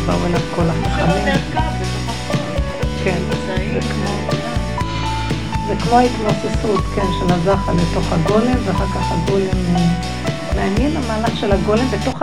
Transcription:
Already playing: G1 G2 D3 G3 B3 G4 B4 D5 C#6
0.00 B3 G4 B4
0.10 B3 D4 G4 B4, open hi-hat
0.33 G2 G3 B3 D4 G4 B4, snare, open hi-hat
0.59 A1 B3 D4 G4 B4 D5, kick, open hi-hat
0.72 B3 D4 G4 B4
0.83 B1 B2 F#3 B3 D4 F#4 B4 D5 G5, kick, open hi-hat
0.98 snare
1.08 F#3 F#5, open hi-hat
1.33 B2 F#3 B3 D4 F#4 B4 D5, snare, open hi-hat
1.57 B1 B3 D4 F#4 B4 F#5, kick, open hi-hat
1.70 B3 D4 F#4 B4
1.82 F#4, open hi-hat
1.94 B3 D4 F#4 B4
2.06 B3 D4 F#4 B4, open hi-hat
2.30 B2 F#3 B3 D4 F#4 B4 D5, snare, open hi-hat
2.55 C#2 B3 D4 F#4 B4 C#5, kick, open hi-hat
2.68 B3 D4 F#4 B4
2.74 C#5
2.80 D2 D3 A3 D4 F#4 A4 B4 D5, kick, open hi-hat
2.96 snare
3.06 A3, open hi-hat
3.30 D3 A3 D4 F#4 A4 B4 D5, snare, open hi-hat
3.56 D2 A3 D4 F#4 A4, kick, open hi-hat
3.67 D4 F#4 A4
3.80 F#4, open hi-hat
3.93 D4 F#4 A4
4.05 A3 D4 F#4 A4, open hi-hat
4.29 D3 A3 D4 F#4 A4 D5, snare, open hi-hat
4.54 A#1 A3 D4 F#4 A4 D5, kick, open hi-hat
4.68 D4 F#4 A4
4.78 A1 A2 E3 A3 C#4 E4 A4 C#5 B5, kick, crash
4.95 snare
5.03 E3 A5, open hi-hat
5.30 A2 E3 A3 C#4 E4 A4 B4, snare, open hi-hat
5.52 A1 A3 C#4 E4 A5, kick, open hi-hat
5.56 A4
5.66 A3 C#4 E4 A4
5.80 A4, open hi-hat
5.92 A3 C#4 E4 A4
6.04 A3 C#4 E4 A4, open hi-hat
6.26 A2 E3 A3 C#4 E5, open hi-hat
6.30 E4 A4, snare
6.53 D2 A3 C#4 E4 A4 B4, kick, open hi-hat
6.66 A3 C#4 E4 A4
6.76 G1 G2 D3 G3 D4 G4 B4 D5 C#6, kick, open hi-hat
6.80 B4
7.00 D3 B5, open hi-hat
7.28 G2 D3 G3 D4 G4 B4 C#5, snare, open hi-hat
7.50 G1 G3 B3 D4 B5, kick, open hi-hat
7.54 G4 B4
7.65 G3 D4 G4 B4
7.78 G4, open hi-hat
7.90 G3 D4 G4 B4
8.02 G3 D4 G4 B4, open hi-hat
8.25 G2 D3 G3 D4 G4 B4 D5, snare, open hi-hat
8.52 G2 G3 D4 G4 B4 D5, kick, open hi-hat
8.64 G3 D4 G4 B4
8.75 B1 B2 F#3 B3 D4 F#4 B4 D5 B5, kick, open hi-hat
9.01 F#3 A5, open hi-hat
9.27 B2 F#3 B3 D4 F#4 B4 C#5, snare, open hi-hat
9.51 B1 B3 D4 F#4 B4, kick, open hi-hat
9.64 B3 D4 F#4 B4
9.75 F#4 F#5, open hi-hat
9.89 B3 D4 F#4 B4
10.01 B3 D4 F#4 B4, open hi-hat
10.24 B2 F#3 B3 D4 F#4 B4 E5, snare, open hi-hat
10.49 C#2 B3 D4 F#4 B4 D5, kick, open hi-hat
10.53 B4
10.64 B3 D4 F#4 B4
10.76 D2 D3 F#3 A3 D4 F#4 A4 D5, kick, open hi-hat
11.01 A3, open hi-hat
11.26 D3 F#3 A3 D4 F#4 A4 D5, snare, open hi-hat
11.51 D2 A3 D4 F#4 D5 B5, kick, open hi-hat
11.64 A3 D4 F#4 D5
11.76 F#4 A5, open hi-hat
11.89 A3 D4 F#4 D5
12.01 A3 D4 F#4 D5 F#5, open hi-hat

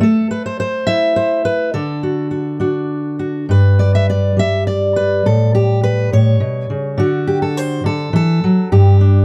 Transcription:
0.01 A3 A4
0.31 B4
0.46 C5
0.60 C5
0.87 E4 E5
1.16 C5
1.45 B4
1.74 D3 A4
2.03 F#4
2.31 F#4
2.60 D4 F#4
3.19 F#4
3.49 G2 B4
3.79 D5
3.95 E5
4.10 D5
4.37 G3 E5
4.67 D5
4.96 B4
5.26 A2 A4
5.55 G4
5.84 B4
6.12 A2 C#5
6.40 B2
6.70 C#3
6.98 D3 F#4
7.27 G4
7.42 A4
7.57 C5
7.84 D3 A4
8.13 E3 A4
8.44 F#3
8.72 G2 G4
9.01 D4

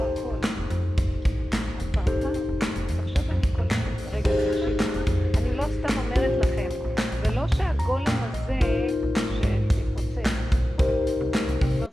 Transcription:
Already playing: D#4 G4 A4 C5
0.16 closed hi-hat
0.30 A1
0.43 snare, clap, closed hi-hat
0.57 F1
0.70 F2, closed hi-hat
0.98 F1, kick, closed hi-hat
1.25 A1, kick, closed hi-hat
1.52 A1, snare, clap, closed hi-hat
1.79 E1, closed hi-hat
1.94 kick
2.06 F1 D#4 G4 A4 C5, kick, closed hi-hat
2.21 closed hi-hat
2.34 closed hi-hat
2.49 F1
2.62 snare, clap, closed hi-hat
2.76 F1, closed hi-hat
2.89 F2, closed hi-hat
3.16 kick, closed hi-hat
3.31 F2
3.43 kick, closed hi-hat
3.58 F2
3.71 A2, snare, clap, closed hi-hat
3.86 A1
3.98 open hi-hat
4.13 C2
4.24 F1 D#4 G4 G#4 C5, kick, crash
4.39 closed hi-hat
4.53 closed hi-hat
4.67 G#1
4.80 snare, clap, closed hi-hat
4.94 F1, closed hi-hat
5.07 F2, kick, closed hi-hat
5.34 F1, kick, closed hi-hat
5.61 G#1, closed hi-hat
5.88 G#1, snare, clap, closed hi-hat
6.15 A#1 C#4 F4 G4 C5, kick, closed hi-hat
6.43 A#1, kick, closed hi-hat
6.57 closed hi-hat
6.71 closed hi-hat
6.85 A#1
6.98 snare, clap, closed hi-hat
7.12 A#1, closed hi-hat
7.25 A#2, kick, closed hi-hat
7.52 C#2, kick, closed hi-hat
7.79 F2 A#5, closed hi-hat
8.07 A#2 G5, snare, clap, closed hi-hat
8.33 A#1 D#5, closed hi-hat
8.48 G1
8.60 G#1 D#4 F4 A#4 C5, kick, closed hi-hat
8.89 closed hi-hat
9.03 A#1
9.16 snare, clap, closed hi-hat
9.30 G#1
9.43 G#2, kick, closed hi-hat
9.70 G#1, kick, closed hi-hat
9.98 A#1, closed hi-hat
10.25 A#1, snare, clap, closed hi-hat
10.52 B1, kick, closed hi-hat
10.78 C2 D#4 G4 A#4 C5, kick, closed hi-hat
11.07 closed hi-hat
11.21 C2
11.34 snare, clap, closed hi-hat
11.48 C2, closed hi-hat
11.61 C3, kick, open hi-hat

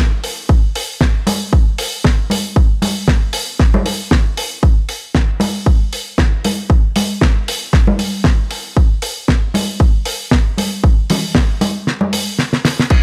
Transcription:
0.24 open hi-hat
0.49 kick
0.75 open hi-hat
1.01 kick, snare
1.27 open hi-hat, high conga
1.53 kick
1.78 open hi-hat
2.04 kick, snare
2.30 open hi-hat, high conga
2.56 kick
2.82 open hi-hat, high conga
3.08 kick, snare
3.33 open hi-hat
3.59 kick, snare
3.74 high conga
3.85 open hi-hat, high conga
4.11 kick, snare
4.37 open hi-hat
4.63 kick
4.89 open hi-hat
5.15 kick, snare
5.40 open hi-hat, high conga
5.66 kick
5.93 open hi-hat
6.18 kick, snare
6.44 open hi-hat, high conga
6.70 kick
6.96 open hi-hat, high conga
7.21 kick, snare
7.48 open hi-hat
7.73 kick, snare
7.87 high conga
7.99 open hi-hat, high conga
8.24 kick, snare
8.51 open hi-hat
8.77 kick
9.02 open hi-hat
9.28 kick, snare
9.54 open hi-hat, high conga
9.80 kick
10.05 open hi-hat
10.31 kick, snare
10.57 open hi-hat, high conga
10.84 kick
11.10 open hi-hat, high conga, low conga
11.35 kick, snare
11.61 open hi-hat, high conga
11.87 snare
12.01 high conga
12.13 open hi-hat, high conga
12.39 snare
12.53 snare
12.65 snare, open hi-hat
12.79 snare
12.90 kick, crash

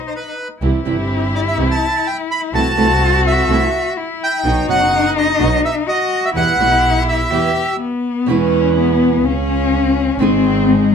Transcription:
Already playing: D#4
0.07 C5
0.16 B4
0.61 C2 C3 E3 G3 C4 E4 G4
0.85 G1 C3 E3 G3 C4 E4 G4
1.35 D5
1.48 E5
1.57 C2 C3 E3 G3 C4 E4 G4
1.71 A5
2.07 G5
2.31 B5
2.53 C2 C3 E3 A3 C4 E4 F#4 A4 A5
2.76 C2 C3 E3 A3 C4 E4 A4
3.27 E5
3.48 C2 C3 E3 A3 C4 E4 A4
3.97 E4
4.24 G5
4.44 B1 B2 F#3 B3 D#4 F#4
4.67 F#1 B2 F#3 B3 D#4 F#4 F#5
5.18 D#5
5.39 B1 B2 F#3 B3 D#4 F#4
5.65 E5
5.87 F#4 D#5
6.25 E5
6.35 E2 B2 E3 G3 B3 E4 G4 F#5
6.58 B1 B2 E3 G3 B3 E4 G4
7.09 E5
7.30 E2 B2 E3 G3 B3 E4 G4
7.80 B3
8.26 E2 B2 E3 G#3 B3 C#4 E4 G#4
8.77 B3
9.24 C#2 C#4 F4 G#4
10.19 G#1 D#3 G#3 C4 D#4 G#4
10.68 G#3

